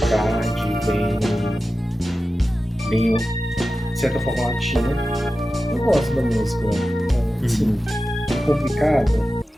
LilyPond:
<<
  \new Staff \with { instrumentName = "Upright piano" } { \time 12/8 \key bes \phrygian \tempo 4. = 51 <f' aes' bes' d''>1. | <f' aes' bes' d''>1. | }
  \new Staff \with { instrumentName = "Tonewheel organ" } { \time 12/8 \key bes \phrygian << { r2. r8 d''8 <a' bes'>2~ | <a' bes'>16 aes'8 d'8 bes8. bes4 r4 <g' aes'>8 d'8 aes8 bes8 | } \\ { <aes d' f'>4. <aes d' f'>8 r1 | <aes d' f'>8 r1 r4. | } >> }
  \new Staff \with { instrumentName = "Fingered electric bass" } { \clef bass \time 12/8 \key bes \phrygian bes,,4 bes,,8 bes,,4 f,8 bes,,4. bes,,4 bes,,8 | bes,,4 bes,,8 bes,,4 f,8 bes,,4. bes,,4 bes,,8 | }
  \new DrumStaff \with { instrumentName = "Drums" } \drummode { \time 12/8 <hh bd>8 hh8 hh8 <hh sn>8 hh8 <hh sn>8 <hh bd>8 hh8 hh8 <hh sn>8 hh8 hh8 | <hh bd>8 hh8 hh8 <hh sn>8 hh8 <hh sn>8 <hh bd>8 hh8 hh8 <hh sn>8 hh8 <hh bd>8 | }
>>